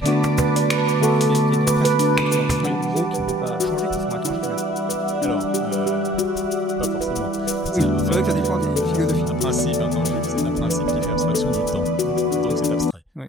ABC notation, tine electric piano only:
X:1
M:4/4
L:1/8
Q:"Swing 16ths" 1/4=93
K:Em
V:1 name="Tine electric piano"
[D,A,B,F]3 [D,A,B,F]4- [D,A,B,F] | [E,G,Df]8- | [E,G,Df]8 | [E,,D,A,B,F]8- |
[E,,D,A,B,F]8 |]